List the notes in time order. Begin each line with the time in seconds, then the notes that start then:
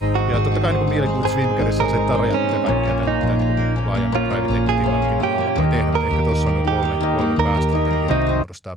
Already playing: G#1 G#2 D#3 G#3 C4 D#4 C5
0.15 D#4 F#4
0.33 G#1 G#4
0.52 D#4
0.69 C4
0.87 D#4
1.06 C4
1.22 G#2 G#3 D#4 G#4 C5
1.42 C4
1.59 G#1 D#4
1.76 G#4 A#4
1.95 G#3 D#4 C5
2.12 C4
2.30 C#4 D#4
2.49 C4
2.66 A#1 A#2 A#3 F4 C#5
2.85 A#3
3.03 C#4
3.07 D#4
3.21 A#1 F4
3.39 C#4
3.57 A#3
3.76 C#4
3.95 A#3
4.12 A#2 A#3 F4 C#5
4.30 A#3
4.48 A#1 C#4
4.66 F4 G#4
4.84 A#3 C#4 F4 C#5
5.02 A#3
5.20 C#4 G4
5.38 A#3
5.55 D#2 D#3 A#3 G4 D#5
5.74 A#3
5.92 D#4 A#4
6.10 D#2 G4
6.29 D#4
6.46 A#3
6.65 D#4 G4
6.82 A#3
7.00 D#3 A#3 G4 D#5
7.18 A#3
7.36 D#2 D#4 A#4
7.55 G4
7.72 A#3 D#4 G4 D#5
7.90 A#3
8.08 C2 C3 C4 D#4 F#4 D#5
8.27 C4